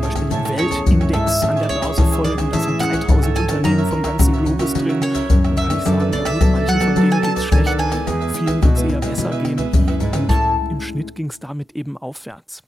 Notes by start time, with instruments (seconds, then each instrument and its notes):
Already playing: nylon-string guitar A2 E3 G#3 C#4 E4, flute G#4, mandolin E5
0.02 cavaquinho A4 C#5 E5 G#5, pandeiro, maracas
0.15 nylon-string guitar A2 G#3 C#4 E4, cavaquinho C#5 E5 G#5, pandeiro, tamborim, maracas, surdo
0.31 nylon-string guitar A2, cavaquinho A4 C#5 E5 G#5, flute A4, pandeiro, maracas, surdo
0.45 cavaquinho A4 C#5 E5 G#5, pandeiro, tamborim, maracas
0.58 nylon-string guitar E2 G#3 C#4 E4, flute G#4, cavaquinho A4 C#5 E5 G#5, mandolin C#5, pandeiro, tamborim
0.70 cavaquinho A4 C#5 E5 G#5, pandeiro, maracas, surdo
0.86 nylon-string guitar F#2 E3, flute F#4, pandeiro, maracas, surdo
1.00 nylon-string guitar G#3 C#4 E4, cavaquinho C#5 E5 G#5, pandeiro, tamborim, maracas
1.13 nylon-string guitar G#2 G#3 C#4 E4, flute E4, cavaquinho A4 C#5 E5 G#5, mandolin E5, pandeiro, tamborim
1.26 cavaquinho C#5 G#5, pandeiro, maracas, surdo
1.42 nylon-string guitar A2 G#3 C#4 E4, flute G#4, cavaquinho A4 C#5 E5 G#5, pandeiro, tamborim, maracas, surdo
1.56 cavaquinho C#5 E5 G#5, pandeiro, maracas
1.63 mandolin D5
1.69 nylon-string guitar G#3 C#4 E4, mandolin C#5, pandeiro, maracas, surdo
1.82 cavaquinho C#5 E5 G#5, pandeiro, tamborim, maracas, surdo
1.97 nylon-string guitar E3 G#3 C#4 E4, cavaquinho A4 C#5 E5 G#5, pandeiro, tamborim, maracas, surdo
2.12 cavaquinho C#5 E5 G#5, pandeiro, maracas
2.24 nylon-string guitar E3, mandolin D5, muted cavaquinho stroke, pandeiro, maracas
2.38 nylon-string guitar E3 G#3 C#4 E4, cavaquinho C#5 E5 G#5, pandeiro, tamborim, maracas, surdo
2.53 nylon-string guitar A2 E3, cavaquinho A4 C#5 E5 G#5, mandolin E5, pandeiro, maracas, surdo
2.67 cavaquinho C#5 E5 G#5, pandeiro, maracas
2.80 nylon-string guitar G#3 C#4 E4, mandolin F#5, muted cavaquinho stroke, pandeiro, tamborim
2.93 cavaquinho C#5 E5 G#5, pandeiro, maracas, surdo
3.08 nylon-string guitar G#2 E3 C#4 E4, flute A4, pandeiro, maracas, surdo
3.22 cavaquinho C#5 E5 G#5, pandeiro, tamborim, maracas
3.35 cavaquinho A4 C#5 E5 G#5, mandolin G#5, pandeiro, maracas
3.48 nylon-string guitar C#4 E4 A#4, cavaquinho C#5 E5 G#5, pandeiro, tamborim, maracas, surdo
3.64 nylon-string guitar F#2 F#3, cavaquinho F#4 A#4 C#5 E5, flute A#4, mandolin A#5, pandeiro, tamborim, maracas, surdo
3.78 cavaquinho A#4 C#5 E5, pandeiro, maracas
3.91 nylon-string guitar C#4 E4 A#4, pandeiro, surdo
4.04 cavaquinho A#4 C#5 E5, pandeiro, tamborim, maracas, surdo
4.19 nylon-string guitar C#3 C#4 E4 A#4, cavaquinho F#4 A#4 C#5 E5, flute F#4, pandeiro, tamborim, maracas, surdo
4.34 cavaquinho A#4 C#5 E5, pandeiro, maracas
4.46 nylon-string guitar C#3, muted cavaquinho stroke, pandeiro, maracas
4.59 nylon-string guitar C#3 C#4 E4 A#4, cavaquinho A#4 C#5 E5, pandeiro, tamborim, maracas, surdo
4.75 nylon-string guitar C#3 F#3, cavaquinho F#4 A#4 C#5 E5, pandeiro, maracas, surdo
4.89 cavaquinho A#4 C#5 E5, pandeiro, maracas
5.01 nylon-string guitar C#4 E4 A#4, mandolin C#5, pandeiro, tamborim, maracas
5.14 cavaquinho A#4 C#5 E5, pandeiro, maracas, surdo
5.30 nylon-string guitar F#2 C#3 C#4 E4 A#4, pandeiro, maracas, surdo
5.44 cavaquinho A#4 C#5 E5, pandeiro, tamborim, maracas
5.57 cavaquinho F#4 A#4 C#5 E5, mandolin E5, pandeiro, maracas
5.70 nylon-string guitar B3 D4 A4, cavaquinho A#4 C#5 E5, pandeiro, tamborim, maracas, surdo
5.85 nylon-string guitar F#2 F#3, cavaquinho D4 A4 B4 D5, flute A4, pandeiro, tamborim, maracas, surdo
6.00 cavaquinho A4 B4 D5, pandeiro, maracas
6.12 nylon-string guitar B3 D4 A4, mandolin D5, pandeiro, maracas, surdo
6.25 cavaquinho A4 B4 D5, mandolin E5, pandeiro, tamborim, maracas, surdo
6.41 nylon-string guitar F#3 B3 D4 A4, cavaquinho D4 A4 B4 D5, pandeiro, tamborim, maracas, surdo
6.55 cavaquinho A4 B4 D5, pandeiro, maracas
6.68 nylon-string guitar F#3, mandolin F#5, muted cavaquinho stroke, pandeiro, maracas
6.80 nylon-string guitar F#3 B3 D4 A4, cavaquinho A4 B4 D5, pandeiro, tamborim, maracas, surdo
6.96 nylon-string guitar F#3, cavaquinho D4 A4 B4 D5, pandeiro, maracas, surdo
7.10 cavaquinho A4 B4 D5, mandolin G#5, pandeiro, maracas
7.23 nylon-string guitar B3 D4 A4, mandolin A5, muted cavaquinho stroke, pandeiro, tamborim
7.35 cavaquinho A4 B4 D5, pandeiro, maracas, surdo
7.51 nylon-string guitar D#3 F#3 B3 D4 A4, mandolin G#5, pandeiro, maracas, surdo
7.66 cavaquinho A4 B4 D5, mandolin F#5, pandeiro, tamborim, maracas
7.78 cavaquinho D4 A4 B4 D5, mandolin G#5, pandeiro
7.91 nylon-string guitar G#3 B3 E4, cavaquinho A4 B4 D5, pandeiro, tamborim, maracas, surdo
8.06 nylon-string guitar E2 E3, cavaquinho E4 G#4 B4 E5, flute G#4, pandeiro, tamborim, maracas, surdo
8.20 cavaquinho G#4 B4 E5, pandeiro, maracas
8.34 nylon-string guitar G#3 B3 E4, pandeiro, maracas
8.46 cavaquinho G#4 B4 E5, pandeiro, tamborim, maracas, surdo
8.61 nylon-string guitar B2, cavaquinho E4 G#4 B4 E5, flute F#4, pandeiro, tamborim, maracas, surdo
8.76 nylon-string guitar G#3 B3 E4, cavaquinho G#4 B4 E5, pandeiro, maracas
8.89 nylon-string guitar B2, flute E4, muted cavaquinho stroke, pandeiro
9.02 nylon-string guitar B2 G#3 B3 E4, cavaquinho G#4 B4 E5, pandeiro, tamborim, maracas, surdo
9.17 nylon-string guitar B2 E3 G#3 B3 E4, cavaquinho E4 G#4 B4 E5, pandeiro, maracas, surdo
9.32 cavaquinho G#4 B4 E5, pandeiro, maracas
9.45 muted cavaquinho stroke, pandeiro, tamborim
9.57 nylon-string guitar G#3 B3 E4, cavaquinho G#4 B4 E5, pandeiro, maracas, surdo
9.73 nylon-string guitar F#2 B2, pandeiro, maracas, surdo
9.87 nylon-string guitar G#3 B3 E4, cavaquinho G#4 B4 E5, pandeiro, tamborim, maracas
10.00 nylon-string guitar G#2, cavaquinho E4 G#4 B4 E5, pandeiro, maracas
10.13 nylon-string guitar G#3 C#4 E4, cavaquinho G#4 B4 E5, pandeiro, tamborim, maracas, surdo
10.28 nylon-string guitar A2 G#3 C#4 E4, flute E4, cavaquinho A4 C#5 E5 G#5, mandolin A5, surdo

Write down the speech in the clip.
Beispiel einem Weltindex an der Börse folgen. Da sind 3000 Unternehmen vom ganzen Globus drin. Und dann kann ich sagen, ja gut, manchen von denen geht es schlecht, vielen wird es eher besser gehen. Und im Schnitt ging es damit eben aufwärts.